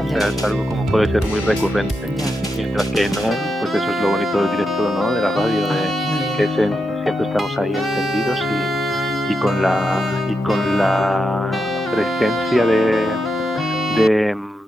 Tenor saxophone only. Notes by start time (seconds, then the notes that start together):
Already playing: E4
3.31 G4
3.65 F4
4.34 D#4
4.66 D#4
5.01 F4
5.36 F#4
7.39 G#4
7.74 G4
8.40 F4
9.46 D#4
10.50 D#4
11.52 G4
11.86 F4
12.56 D#4
12.91 D#4
13.25 F4
13.58 F#4